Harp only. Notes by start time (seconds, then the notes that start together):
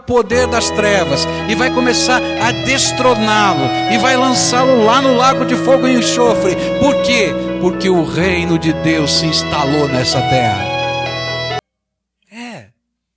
0.31 E2
0.57 D#5
0.85 E5
1.13 D#5
1.40 E4
1.66 D#5
1.92 C#5
2.16 D#5
2.41 B2
2.63 D#5
2.87 E5
3.11 D#5
3.36 E4
3.62 D#5
3.87 C#5
4.10 D#5
4.34 A1
4.57 C#5
4.83 D#5
5.06 C#5
5.31 E4
5.53 C#5
5.79 B4
6.03 C#5
6.25 B1
6.50 B4
6.74 C#5
6.99 B4
7.23 E4
7.48 B4
7.73 A4
7.96 B4
8.20 E2
8.44 B4
8.69 C#5
8.93 B4
9.16 F#4
9.41 B4
9.66 A4
9.89 B4
10.15 B2
10.38 B4
10.60 C#5
10.83 B4
11.04 F#4
11.27 B4
11.50 A4